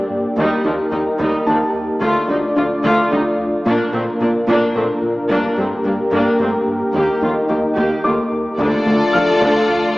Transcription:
Already playing: analog synth pad A#3 D4 G4 D5
0.10 analog synth bass G2
0.37 cello section D#2, analog synth bass D#2, synth arpeggio sound D#3, viola section G3 D#4, analog synth pad D#4 A#4
0.65 cello section D#2, analog synth bass D#2, viola section F3 D4, synth arpeggio sound D#4
0.92 cello section D#2, analog synth bass D#2, viola section G3 D#4, synth arpeggio sound D#4
1.19 cello section D#2, analog synth bass D#2, synth arpeggio sound D#3, viola section G3 D#4
1.46 cello section D#2, analog synth bass D#2, viola section F3 D4, synth arpeggio sound D#4, grand piano A5
1.74 analog synth bass D#2
2.01 analog synth bass D2, cello section D2, synth arpeggio sound D3, analog synth pad A3 D4 F4 D5, viola section A3 F4, taiko
2.29 cello section D2, analog synth bass D2, viola section G3 D#4, synth arpeggio sound D4
2.56 analog synth bass D2, cello section D2, viola section A3 F4, synth arpeggio sound D4
2.84 analog synth bass D2, cello section D2, synth arpeggio sound D3, viola section A3 F4
3.11 analog synth bass D2, cello section D2, viola section G3 D#4, synth arpeggio sound D4
3.38 analog synth bass D2
3.65 cello section A#2, analog synth bass A#2, analog synth pad A#3 A#4, synth arpeggio sound A#3, viola section A#3 D4
3.93 cello section A#2, analog synth bass A#2, viola section A3 C4, synth arpeggio sound A#4
4.20 cello section A#2, analog synth bass A#2, viola section A#3 D4, synth arpeggio sound A#4
4.48 analog synth bass A#2, cello section A#2, synth arpeggio sound A#3, viola section A#3 D4
4.75 cello section A#2, analog synth bass A#2, viola section A3 C4, synth arpeggio sound A#4
5.03 analog synth bass A#2
5.29 analog synth bass G2, cello section G2, synth arpeggio sound G3, viola section A#3 D4, analog synth pad G4, taiko
5.57 cello section G2, analog synth bass G2, viola section A3 C4, synth arpeggio sound G4
5.85 cello section G2, analog synth bass G2, viola section A#3 D4, synth arpeggio sound G4
6.12 cello section G2, analog synth bass G2, synth arpeggio sound G3, viola section A#3 D4
6.39 cello section G2, analog synth bass G2, viola section A3 C4, synth arpeggio sound G4
6.67 analog synth bass G2
6.94 cello section D#2, analog synth bass D#2, synth arpeggio sound D#3, viola section A#3 G4, analog synth pad D#4
7.21 cello section D#2, analog synth bass D#2, viola section A3 F4, synth arpeggio sound D#4
7.49 analog synth bass D#2, cello section D#2, viola section A#3 G4, synth arpeggio sound D#4
7.76 analog synth bass D#2, cello section D#2, synth arpeggio sound D#3, viola section A#3 G4
8.04 analog synth bass D#2, cello section D#2, viola section A3 F4, synth arpeggio sound D#4, grand piano D6
8.32 analog synth bass D#2
8.58 cello section D2, analog synth bass D2, double bass section D2, synth arpeggio sound D3, viola section D3 D4, analog synth pad A3 D4 F4 D5, french horn section A3 F4, violin section F4 A4 D5, taiko
8.86 cello section D2, double bass section D2, analog synth bass D3, viola section D3 D4, synth arpeggio sound A3
9.13 double bass section D2, cello section D2, analog synth bass D2, viola section D3 D4, synth arpeggio sound F3, grand piano F5 F6
9.41 cello section D2, double bass section D2, analog synth bass D2, viola section D3 D4, synth arpeggio sound D3
9.69 analog synth bass D2

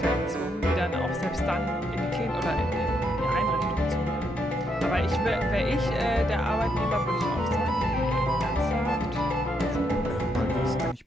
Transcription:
0.03 upright bass B1, baritone saxophone E3, trombone section F3 A3 B3, grand piano A4 B4 D5, cowbell, high conga, high timbale, claves
0.34 baritone saxophone D3
0.62 upright bass E2, baritone saxophone B2, trombone section D3 E3 A3, grand piano E4 A4 B4, cowbell, high conga, high timbale, claves
0.92 grand piano C3 C4 C5, flute D5, cowbell, high conga, low agogo
1.08 grand piano E3 E4 G4, high conga, low agogo
1.23 flute E5, cowbell, high conga, low timbale, low agogo, claves
1.37 upright bass D2, grand piano D3 D4 D5, flute F5, cowbell, high conga
1.52 cowbell, high conga, low agogo
1.67 grand piano F3 F4 A4, high conga, low agogo, claves
1.82 upright bass B1, flute F5, cowbell, high conga, low timbale
1.97 grand piano D3 D4 D5, cowbell, low agogo
2.12 flute G5, cowbell, high conga, low agogo, claves
2.27 grand piano F3 F4 A4, flute A5, high conga
2.42 grand piano D3 D4 D5, cowbell, high conga, low timbale, low agogo
2.57 upright bass E2, grand piano A3 A4 B4
2.72 flute A5, cowbell, high conga, low conga, low agogo, claves
2.87 upright bass B1, grand piano A3 A4 B4, high conga, low agogo
3.02 upright bass A1, flute B5, cowbell, high conga, low timbale, low agogo, claves
3.17 grand piano C3 C4 C5, flute C6, high conga
3.32 grand piano C3 C4 C5, cowbell, high conga, low agogo
3.47 grand piano E3 E4 G4, high conga, low agogo
3.62 cowbell, high conga, low timbale, low agogo, claves
3.76 upright bass D2, grand piano D3 D4 D5, cowbell, high conga
3.92 cowbell, high conga, low agogo
4.06 grand piano F3 F4 A4, high conga, low agogo, claves
4.21 upright bass B1, cowbell, high conga, low timbale
4.36 grand piano D3 D4 D5, cowbell, low agogo
4.51 cowbell, high conga, low agogo, claves
4.67 grand piano F3 F4 A4, flute E5, high conga
4.81 grand piano D3 D4 D5, flute F5, cowbell, high conga, high timbale, low agogo
4.96 upright bass E2, grand piano A3 A4 B4, flute G5
5.11 flute A5, cowbell, high conga, low conga, low agogo, claves
5.26 upright bass B1, grand piano A3 A4 B4, flute F5, high conga, low timbale, low agogo
5.41 upright bass A1, flute D5, cowbell, high conga, low agogo, claves
5.56 grand piano C3 C4 C5, flute C5, high conga, low timbale
5.71 grand piano C3 C4 C5, cowbell, high conga, low agogo
5.86 grand piano E3 E4 G4, high conga, low agogo
6.00 cowbell, high conga, low timbale, low agogo, claves
6.16 upright bass D2, grand piano D3 D4 D5, cowbell, high conga
6.31 cowbell, high conga, low agogo
6.46 grand piano F3 F4 A4, flute A5, high conga, low agogo, claves
6.61 upright bass B1, flute B5, cowbell, high conga, low timbale
6.76 grand piano D3 D4 D5, flute C#6, cowbell, high conga, low agogo
6.91 flute D6, cowbell, high conga, low agogo, claves
7.06 grand piano F3 F4 A4, flute C6, high conga
7.21 grand piano D3 D4 D5, flute B5, cowbell, high conga, low timbale, low agogo
7.36 upright bass E2, grand piano A3 A4 B4, flute A#5
7.51 flute A5, cowbell, high conga, low conga, low agogo, claves
7.66 grand piano A3 A4 B4, flute B5, high conga, low conga, low agogo
7.81 upright bass A1, flute A5, cowbell, high conga, low timbale, low agogo, claves
7.93 grand piano C3 C4 C5, flute G5, high conga
8.03 flute B5
8.11 grand piano C3 C4 C5, flute C6, cowbell, high conga, low agogo
8.26 grand piano E3 E4 G4, flute B5, high conga, low agogo
8.41 flute A5, cowbell, high conga, low timbale, low agogo, claves
8.56 upright bass D2, grand piano D3 D4 D5, flute G5, cowbell, high conga
8.70 flute F5, cowbell, high conga, low agogo
8.85 grand piano F3 F4 A4, flute A5, high conga, low agogo, claves
9.00 upright bass B1, cowbell, high conga, low timbale
9.15 grand piano D3 D4 D5, flute B5, cowbell, low agogo
9.30 flute A5, cowbell, high conga, low agogo, claves
9.45 grand piano F3 F4 A4, flute F5, high conga
9.60 grand piano D3 D4 D5, cowbell, high conga, high timbale, low agogo
9.75 upright bass E2, grand piano A3 A4 B4, high timbale
9.90 cowbell, high conga, low conga, high timbale, low agogo, claves
10.05 grand piano A3 A4 B4, high conga, low timbale, low agogo
10.19 upright bass A1, cowbell, high conga, low timbale, low agogo, claves
10.35 grand piano C3 C4 C5, low conga, low timbale
10.49 trombone section G2 G3, grand piano C3 C4 C5, cowbell, high conga, low agogo
10.65 high conga, low agogo
10.79 grand piano E3 E4 E5, trombone section E3 E4, cowbell, high conga, low timbale, low agogo, claves

